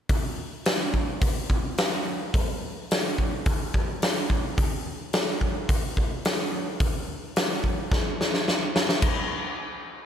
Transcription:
0, 0, Header, 1, 2, 480
1, 0, Start_track
1, 0, Tempo, 557621
1, 95, Time_signature, 4, 2, 24, 8
1, 8651, End_track
2, 0, Start_track
2, 0, Title_t, "Drums"
2, 78, Note_on_c, 9, 46, 51
2, 81, Note_on_c, 9, 36, 98
2, 164, Note_off_c, 9, 46, 0
2, 167, Note_off_c, 9, 36, 0
2, 562, Note_on_c, 9, 46, 54
2, 571, Note_on_c, 9, 38, 104
2, 648, Note_off_c, 9, 46, 0
2, 657, Note_off_c, 9, 38, 0
2, 807, Note_on_c, 9, 36, 67
2, 893, Note_off_c, 9, 36, 0
2, 1044, Note_on_c, 9, 46, 55
2, 1047, Note_on_c, 9, 36, 107
2, 1130, Note_off_c, 9, 46, 0
2, 1133, Note_off_c, 9, 36, 0
2, 1289, Note_on_c, 9, 36, 83
2, 1375, Note_off_c, 9, 36, 0
2, 1529, Note_on_c, 9, 46, 55
2, 1537, Note_on_c, 9, 38, 109
2, 1615, Note_off_c, 9, 46, 0
2, 1623, Note_off_c, 9, 38, 0
2, 2015, Note_on_c, 9, 36, 108
2, 2017, Note_on_c, 9, 46, 52
2, 2101, Note_off_c, 9, 36, 0
2, 2103, Note_off_c, 9, 46, 0
2, 2503, Note_on_c, 9, 46, 54
2, 2512, Note_on_c, 9, 38, 104
2, 2589, Note_off_c, 9, 46, 0
2, 2598, Note_off_c, 9, 38, 0
2, 2741, Note_on_c, 9, 36, 72
2, 2827, Note_off_c, 9, 36, 0
2, 2975, Note_on_c, 9, 46, 55
2, 2980, Note_on_c, 9, 36, 109
2, 3061, Note_off_c, 9, 46, 0
2, 3066, Note_off_c, 9, 36, 0
2, 3221, Note_on_c, 9, 36, 80
2, 3308, Note_off_c, 9, 36, 0
2, 3461, Note_on_c, 9, 46, 56
2, 3469, Note_on_c, 9, 38, 99
2, 3547, Note_off_c, 9, 46, 0
2, 3555, Note_off_c, 9, 38, 0
2, 3701, Note_on_c, 9, 36, 78
2, 3787, Note_off_c, 9, 36, 0
2, 3941, Note_on_c, 9, 36, 105
2, 3941, Note_on_c, 9, 46, 53
2, 4027, Note_off_c, 9, 46, 0
2, 4028, Note_off_c, 9, 36, 0
2, 4415, Note_on_c, 9, 46, 58
2, 4424, Note_on_c, 9, 38, 103
2, 4501, Note_off_c, 9, 46, 0
2, 4510, Note_off_c, 9, 38, 0
2, 4659, Note_on_c, 9, 36, 65
2, 4745, Note_off_c, 9, 36, 0
2, 4896, Note_on_c, 9, 46, 61
2, 4899, Note_on_c, 9, 36, 109
2, 4982, Note_off_c, 9, 46, 0
2, 4985, Note_off_c, 9, 36, 0
2, 5140, Note_on_c, 9, 36, 79
2, 5226, Note_off_c, 9, 36, 0
2, 5378, Note_on_c, 9, 46, 59
2, 5386, Note_on_c, 9, 38, 108
2, 5464, Note_off_c, 9, 46, 0
2, 5472, Note_off_c, 9, 38, 0
2, 5852, Note_on_c, 9, 46, 57
2, 5856, Note_on_c, 9, 36, 112
2, 5938, Note_off_c, 9, 46, 0
2, 5942, Note_off_c, 9, 36, 0
2, 6335, Note_on_c, 9, 46, 53
2, 6344, Note_on_c, 9, 38, 106
2, 6421, Note_off_c, 9, 46, 0
2, 6430, Note_off_c, 9, 38, 0
2, 6574, Note_on_c, 9, 36, 64
2, 6660, Note_off_c, 9, 36, 0
2, 6814, Note_on_c, 9, 36, 110
2, 6822, Note_on_c, 9, 38, 62
2, 6900, Note_off_c, 9, 36, 0
2, 6908, Note_off_c, 9, 38, 0
2, 7066, Note_on_c, 9, 38, 68
2, 7152, Note_off_c, 9, 38, 0
2, 7178, Note_on_c, 9, 38, 60
2, 7264, Note_off_c, 9, 38, 0
2, 7301, Note_on_c, 9, 38, 80
2, 7387, Note_off_c, 9, 38, 0
2, 7539, Note_on_c, 9, 38, 97
2, 7625, Note_off_c, 9, 38, 0
2, 7653, Note_on_c, 9, 38, 75
2, 7739, Note_off_c, 9, 38, 0
2, 7765, Note_on_c, 9, 49, 77
2, 7768, Note_on_c, 9, 36, 108
2, 7851, Note_off_c, 9, 49, 0
2, 7854, Note_off_c, 9, 36, 0
2, 8651, End_track
0, 0, End_of_file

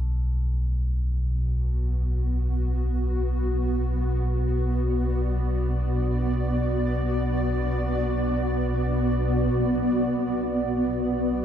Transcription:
0, 0, Header, 1, 4, 480
1, 0, Start_track
1, 0, Key_signature, 2, "minor"
1, 0, Tempo, 500000
1, 10987, End_track
2, 0, Start_track
2, 0, Title_t, "Ambient pad"
2, 0, Program_c, 0, 92
2, 433, Note_on_c, 0, 59, 73
2, 794, Note_on_c, 0, 66, 75
2, 4237, Note_on_c, 0, 74, 81
2, 10987, Note_off_c, 0, 59, 0
2, 10987, Note_off_c, 0, 66, 0
2, 10987, Note_off_c, 0, 74, 0
2, 10987, End_track
3, 0, Start_track
3, 0, Title_t, "Church bells"
3, 0, Program_c, 1, 14
3, 0, Note_on_c, 1, 50, 53
3, 0, Note_on_c, 1, 69, 54
3, 1517, Note_off_c, 1, 69, 0
3, 2062, Note_off_c, 1, 50, 0
3, 10987, End_track
4, 0, Start_track
4, 0, Title_t, "Synth drone"
4, 0, Program_c, 2, 95
4, 0, Note_on_c, 2, 35, 66
4, 0, Note_on_c, 2, 47, 57
4, 9115, Note_off_c, 2, 35, 0
4, 9119, Note_off_c, 2, 47, 0
4, 9127, Note_on_c, 2, 35, 61
4, 9131, Note_on_c, 2, 47, 67
4, 10987, Note_off_c, 2, 35, 0
4, 10987, Note_off_c, 2, 47, 0
4, 10987, End_track
0, 0, End_of_file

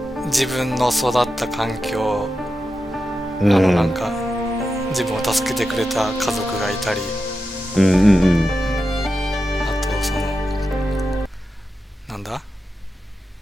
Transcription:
0, 0, Header, 1, 6, 480
1, 0, Start_track
1, 0, Key_signature, -2, "minor"
1, 0, Tempo, 555556
1, 1099, Time_signature, 4, 2, 24, 8
1, 9725, End_track
2, 0, Start_track
2, 0, Title_t, "Violin"
2, 0, Program_c, 0, 40
2, 7102, Note_on_c, 0, 74, 89
2, 7587, Note_on_c, 0, 77, 100
2, 7600, Note_off_c, 0, 74, 0
2, 7830, Note_on_c, 0, 79, 112
2, 7843, Note_off_c, 0, 77, 0
2, 8068, Note_on_c, 0, 74, 102
2, 8081, Note_off_c, 0, 79, 0
2, 8539, Note_off_c, 0, 74, 0
2, 8544, Note_on_c, 0, 74, 85
2, 8988, Note_off_c, 0, 74, 0
2, 9725, End_track
3, 0, Start_track
3, 0, Title_t, "Grand piano"
3, 0, Program_c, 1, 0
3, 136, Note_on_c, 1, 62, 76
3, 550, Note_off_c, 1, 62, 0
3, 616, Note_on_c, 1, 62, 80
3, 1030, Note_off_c, 1, 62, 0
3, 1093, Note_on_c, 1, 62, 78
3, 1508, Note_off_c, 1, 62, 0
3, 1576, Note_on_c, 1, 60, 73
3, 1989, Note_off_c, 1, 60, 0
3, 2056, Note_on_c, 1, 62, 80
3, 2469, Note_off_c, 1, 62, 0
3, 2535, Note_on_c, 1, 62, 85
3, 2949, Note_off_c, 1, 62, 0
3, 3016, Note_on_c, 1, 60, 79
3, 3430, Note_off_c, 1, 60, 0
3, 3496, Note_on_c, 1, 58, 85
3, 3909, Note_off_c, 1, 58, 0
3, 3977, Note_on_c, 1, 60, 90
3, 4390, Note_off_c, 1, 60, 0
3, 4457, Note_on_c, 1, 60, 89
3, 4870, Note_off_c, 1, 60, 0
3, 4936, Note_on_c, 1, 60, 88
3, 5350, Note_off_c, 1, 60, 0
3, 5417, Note_on_c, 1, 58, 78
3, 5830, Note_off_c, 1, 58, 0
3, 6855, Note_on_c, 1, 62, 88
3, 7269, Note_off_c, 1, 62, 0
3, 7336, Note_on_c, 1, 60, 86
3, 7749, Note_off_c, 1, 60, 0
3, 7814, Note_on_c, 1, 62, 90
3, 8228, Note_off_c, 1, 62, 0
3, 8294, Note_on_c, 1, 62, 90
3, 8708, Note_off_c, 1, 62, 0
3, 8775, Note_on_c, 1, 62, 90
3, 9189, Note_off_c, 1, 62, 0
3, 9253, Note_on_c, 1, 60, 87
3, 9668, Note_off_c, 1, 60, 0
3, 9725, End_track
4, 0, Start_track
4, 0, Title_t, "String section"
4, 0, Program_c, 2, 48
4, 0, Note_on_c, 2, 50, 65
4, 0, Note_on_c, 2, 57, 62
4, 0, Note_on_c, 2, 67, 58
4, 0, Note_on_c, 2, 69, 74
4, 2982, Note_off_c, 2, 67, 0
4, 2982, Note_off_c, 2, 69, 0
4, 2983, Note_off_c, 2, 50, 0
4, 2983, Note_off_c, 2, 57, 0
4, 3015, Note_on_c, 2, 70, 81
4, 3016, Note_on_c, 2, 58, 70
4, 3017, Note_on_c, 2, 48, 77
4, 3018, Note_on_c, 2, 65, 67
4, 4918, Note_off_c, 2, 70, 0
4, 4938, Note_on_c, 2, 72, 89
4, 6823, Note_off_c, 2, 48, 0
4, 6823, Note_off_c, 2, 58, 0
4, 6824, Note_off_c, 2, 65, 0
4, 6840, Note_off_c, 2, 72, 0
4, 6860, Note_on_c, 2, 50, 78
4, 6860, Note_on_c, 2, 57, 74
4, 6861, Note_on_c, 2, 55, 70
4, 6861, Note_on_c, 2, 67, 87
4, 9725, Note_off_c, 2, 50, 0
4, 9725, Note_off_c, 2, 55, 0
4, 9725, Note_off_c, 2, 57, 0
4, 9725, Note_off_c, 2, 67, 0
4, 9725, End_track
5, 0, Start_track
5, 0, Title_t, "Sub bass"
5, 0, Program_c, 3, 38
5, 6857, Note_on_c, 3, 31, 88
5, 9725, Note_off_c, 3, 31, 0
5, 9725, End_track
6, 0, Start_track
6, 0, Title_t, "Riser"
6, 0, Program_c, 4, 103
6, 0, Note_on_c, 4, 60, 70
6, 6859, Note_off_c, 4, 60, 0
6, 9725, End_track
0, 0, End_of_file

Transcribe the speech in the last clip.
自分の育った環境うあのなんん。か自分を助けてくれた家族がいたりうんうんあとそのなんだ？